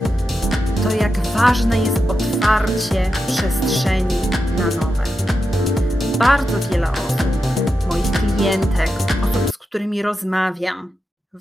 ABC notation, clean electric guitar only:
X:1
M:4/4
L:1/16
Q:"Swing 16ths" 1/4=126
K:Gdor
V:1 name="Clean electric guitar"
[E,A,CG]2 [E,A,CG]2 [CG]2 [F,B,DF]3 [B,DF] [F,B,DF]2 [F,B,DF]2 [F,B,DF] [B,DF] | F,2 [F,A,D]2 [F,A,D]2 [F,A,D]2 [E,B,DG] [B,DG] [E,B,DG]2 [E,B,G]2 [E,B,DG] [B,DG] | [E,A,CG]2 [E,A,CG]2 [E,A,CG]2 [F,B,D]3 [B,D] [F,B,D]2 [F,B,]2 [F,B,D] [B,D] | [F,A,D]2 [F,A,D]2 [F,A,D]2 [F,A,D]2 [E,B,DG] [B,DG] [E,B,DG]2 [E,B,DG]2 [E,B,DG] [B,DG] |
[E,A,CG]2 [E,A,CG]2 [E,A,CG]2 [F,B,DF]3 [B,DF] [F,B,DF]2 [F,B,DF]2 [F,B,DF] F |]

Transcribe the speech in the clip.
to jak ważne jest otwarcie przestrzeni na nowe. Bardzo wiele osób, moich klientek, osób, z którymi rozmawiam,